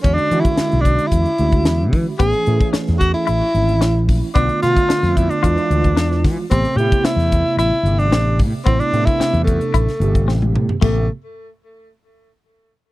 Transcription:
<<
  \new Staff \with { instrumentName = "Tenor saxophone" } { \time 4/4 \key a \minor \tempo 4 = 111 cis'16 d'8 e'8. d'8 e'4. r8 | gis'4 r8 fis'16 e'4.~ e'16 r8 | d'8 f'4 e'16 d'4.~ d'16 r8 | c'8 g'8 e'4 e'8. d'8. r8 |
c'16 d'8 e'8. a2 r8 | a8 r2. r8 | }
  \new Staff \with { instrumentName = "Clean electric guitar" } { \time 4/4 \key a \minor r1 | b8 r8 cis'8 r8 e'8 r8 cis'8 r8 | b8 r8 d'8 r8 f'8 r8 d'8 r8 | b8 r8 c'8 r8 e'8 r8 c'8 r8 |
b8 r8 c'8 r8 e'8 r8 c'8 r8 | a8 r2. r8 | }
  \new Staff \with { instrumentName = "Tine electric piano" } { \time 4/4 \key a \minor <d gis cis' fis'>8 <d gis cis' fis'>2 <d gis cis' fis'>4. | <e a cis' gis'>8 <e a cis' gis'>2 <e a cis' e'>4. | <d a b f'>8 <d a b f'>4. <e gis d' f'>8 <e gis d' f'>4. | <c a b g'>8 <c a b e'>2 <c a b g'>4. |
<c a b e'>8 <c a b d'>2 <c a b g'>4. | <c a b g'>8 r2. r8 | }
  \new Staff \with { instrumentName = "Fretless electric bass" } { \clef bass \time 4/4 \key a \minor e,16 r16 e16 r8 b,,8 r16 e,16 r16 d,8 e,8 e16 r16 | a,,16 r16 a,16 r8 e,8 r16 a,,16 r16 gis,,8 a,,8 bes,,16 r16 | b,,16 r16 b,16 r8 f,8 r16 e,16 r16 d,8 e,8 e16 r16 | a,,16 r16 a,16 r8 e,8 r16 a,,16 r16 g,,8 a,,8 a,16 r16 |
a,,16 r16 a,16 r8 e,8 r16 a,,16 r16 g,,8 a,,8 a,16 r16 | a,,8 r2. r8 | }
  \new DrumStaff \with { instrumentName = "Drums" } \drummode { \time 4/4 <hh bd>16 hh16 hh16 <hh bd>16 <hh sn>16 hh16 <hh bd>16 hh16 <hh bd>16 hh16 hh16 <hh bd>16 <hh sn>8 <hho bd>8 | <hh bd>16 hh16 hh16 <hh bd>16 <hh sn>16 <hh sn>16 <hh bd>8 hh8 hh16 hh16 <hh sn>8 <hho bd>8 | <hh bd>16 hh16 <hh sn>16 <hh bd>16 <hh sn>16 <hh sn>16 <hh bd>16 hh16 <hh bd>16 hh16 hh16 <hh bd>16 <hh sn>16 sn16 <hho bd sn>8 | <hh bd>16 hh16 hh16 <hh bd>16 <hh sn>16 <hh sn>16 <hh bd>8 hh8 hh16 hh16 <hh sn>8 <hho bd>8 |
<hh bd>16 hh16 hh16 <hh bd>16 <hh sn>16 hh16 <hh bd>16 hh16 <hh bd>16 <hh sn>16 hh16 <hh bd>16 sn16 tommh16 toml16 tomfh16 | <cymc bd>4 r4 r4 r4 | }
>>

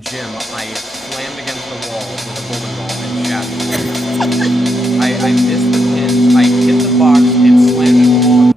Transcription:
<<
  \new Staff \with { instrumentName = "Ambient pad" } { \time 4/4 \key e \minor \tempo 4 = 169 << { e''1~ | e''1~ | e''1~ | e''1 |
a''1~ | a''1 | } \\ { <b g'>1~ | <b g'>1~ | <b g'>1~ | <b g'>1~ |
<b g'>1~ | <b g'>1 | } >> }
  \new DrumStaff \with { instrumentName = "Drums" } \drummode { \time 4/4 hh4 hh8 hh8 hh8 hh8 hh4 | hh4 hh8 hh8 hh8 hh8 hh4 | hh4 hh8 hh8 hh8 hh8 hh4 | hh4 hh8 hh8 hh8 hh8 hh4 |
hh4 hh8 r32 hh16. hh8 hh8 hh4 | hh4 r8 hh8 hh8 hh8 hh4 | }
>>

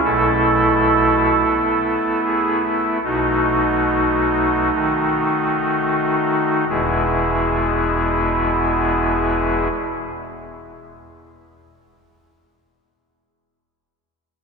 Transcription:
<<
  \new Staff \with { instrumentName = "Pipe organ" } { \time 4/4 \key e \major \tempo 4 = 31 << { a'4. gis'16 e'16 fis'4 fis'4 | <e, b, gis b e' gis'>1 | } \\ { <a e'>2 <a dis'>2 | r1 | } >> }
  \new Staff \with { instrumentName = "Pipe organ" } { \clef bass \time 4/4 \key e \major <b,, b,>4 b4 <b,, b,>4 dis4 | e,,1 | }
>>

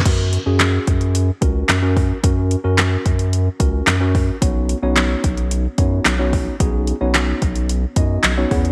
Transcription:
<<
  \new Staff \with { instrumentName = "Tine electric piano" } { \time 4/4 \key fis \mixolydian \tempo 4 = 110 <cis' fis' ais'>8. <cis' fis' gis'>4. r16 <cis' fis' ais'>8. <cis' fis' ais'>8. | <cis' fis' ais'>8. <cis' fis' ais'>4. r16 <cis' fis' ais'>8. <cis' fis' ais'>8. | <b cis' dis' fis' cis''>8. <b cis' dis' fis' cis''>4. r16 <b cis' dis' fis' cis''>8. <b cis' dis' fis' cis''>8. | <b cis' dis' fis' gis'>8. <b cis' dis' fis' cis''>4. r16 <b cis' dis' fis' dis''>8. <b cis' dis' fis' cis''>16 <b cis' e' gis' cis''>8 | }
  \new Staff \with { instrumentName = "Sub bass" } { \clef bass \time 4/4 \key fis \mixolydian fis,8. fis,8. fis,4 cis,8 fis,4 | fis,8. fis,8. fis,4 cis,8 fis,4 | b,,8. b,,8. b,,4 fis,8 b,,4 | b,,8. b,,8. b,,4 fis,8 b,,8 e,8 | }
  \new DrumStaff \with { instrumentName = "Drums" } \drummode { \time 4/4 <cymc hh bd>8 hh8 <hc hh sn>8 <hh bd>16 hh16 hh8 <hh bd>8 <hc hh sn>8 <hho bd>8 | <hh bd>8 hh8 <hc hh sn>8 <hh bd>16 hh16 hh8 <hh bd>8 <hc hh sn>8 <hho bd>8 | <hh bd>8 hh8 <hc hh sn>8 <hh bd>16 hh16 hh8 <hh bd>8 <hc hh sn>8 <hho bd>8 | <hh bd>8 hh8 <hc hh sn>8 <hh bd>16 hh16 hh8 <hh bd>8 <hc hh sn>8 <hho bd>16 hh16 | }
>>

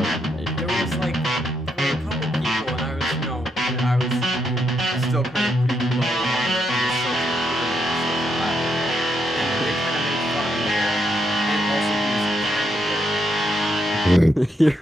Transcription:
\new Staff \with { instrumentName = "Distorted electric guitar" } { \clef bass \time 4/4 \key fes \lydian \tempo 4 = 135 ees,16 ees,16 ees,8 ees,16 ees,16 bes,16 ees,16 ees,16 ees,16 ees,16 ces16 ees,16 ees,8 r16 | des16 ees,8 ees,16 ees,16 ees,16 a,16 r16 ees,16 ees,8 ees,16 ees,16 ees,8 r16 | b,16 b,16 b,8 b,16 b,16 fis16 b,16 b,16 b,16 b,16 fis16 b,16 b,8 r16 | aes16 b,8 b,16 b,16 b,16 fes8 b,16 b,16 fis8 b,8 b,8 |
<e, b, e>1 | <e, b, e>1 | <aes, ees aes>1 | <aes, ees aes>1 | }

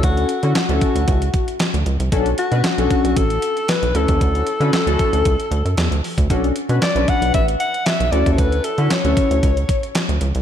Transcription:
<<
  \new Staff \with { instrumentName = "Alto saxophone" } { \time 4/4 \key d \major \tempo 4 = 115 fis'4 fis'2 r4 | r8 fis'4. a'4 b'8 a'8~ | a'2.~ a'8 r8 | r4 d''8 fis''8 e''8 fis''8 e''8 d''16. cis''32 |
b'8 a'8 cis''2 r4 | }
  \new Staff \with { instrumentName = "Analog polysynth" } { \time 4/4 \key d \major <cis' e' fis' a'>8 r16 <cis' e' fis' a'>16 r16 <cis' e' fis' a'>8. r2 | <cis' d' fis' a'>16 r8 <cis' d' fis' b'>16 r16 <cis' d' fis' a'>8. r4. <cis' e' fis' a'>8~ | <cis' e' fis' a'>8 r16 <cis' e' fis' b'>16 r16 <cis' e' fis' a'>8. r2 | <cis' d' fis' a'>16 r8 <cis' d' fis' b'>16 r16 <cis' d' fis' b'>8. r4. <cis' e' fis' a'>8~ |
<cis' e' fis' a'>8 r16 <cis' e' fis' b'>16 r16 <cis' e' fis' a'>8. r2 | }
  \new Staff \with { instrumentName = "Analog synth bass" } { \clef bass \time 4/4 \key d \major d,8 r16 d16 r16 d,16 r16 d,16 cis,8 r8. d,16 cis,16 c,16 | b,,8 r16 b,16 r16 b,,16 r16 b,,16 a,,8 r8. b,,16 d,16 dis,16 | d,8 r16 d16 r16 d,16 r16 d,16 cis,16 r16 d,16 fis,16 e,16 d,16 r16 d,16 | b,,8 r16 b,16 r16 b,,16 r16 b,,16 a,,8 r8. b,,16 d,16 dis,16 |
d,8 r16 d16 r16 d,16 r16 d,16 cis,8 r8. d,16 cis,16 c,16 | }
  \new DrumStaff \with { instrumentName = "Drums" } \drummode { \time 4/4 <hh bd>16 hh16 hh16 hh16 <hc hh sn>16 hh16 <hh bd>16 hh16 <hh bd>16 hh16 <hh bd>16 hh16 <hc hh sn>16 hh16 hh16 hh16 | <hh bd>16 hh16 hh16 hh16 <hc hh sn>16 hh16 <hh bd>16 hh16 <hh bd>16 hh16 hh16 hh16 <hc hh sn>16 hh16 hh16 <hh bd>16 | <hh bd>16 hh16 hh16 hh16 <hc hh sn>16 hh16 <hh bd>16 hh16 <hh bd>16 hh16 hh16 hh16 <hc hh sn>16 hh16 hho16 <hh bd>16 | <hh bd>16 hh16 hh16 hh16 <hc hh sn>16 hh16 <hh bd>16 hh16 <hh bd>16 hh16 hh16 hh16 <hc hh sn>16 hh16 hh16 <hh bd>16 |
<hh bd>16 hh16 hh16 hh16 <hc hh sn>16 hh16 <hh bd>16 hh16 <hh bd>16 hh16 <hh bd>16 hh16 <hc hh sn>16 hh16 hh16 hh16 | }
>>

